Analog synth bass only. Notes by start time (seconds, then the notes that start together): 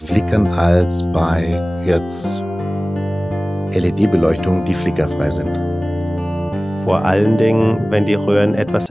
0.09 F2
1.16 F2
2.24 G2
3.31 G2
4.38 F2
5.45 F2
6.52 G2
7.60 G2
8.67 F2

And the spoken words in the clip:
Flickern als bei jetzt LED-Beleuchtungen, die flickerfrei sind. Vor allen Dingen, wenn die Röhren etwas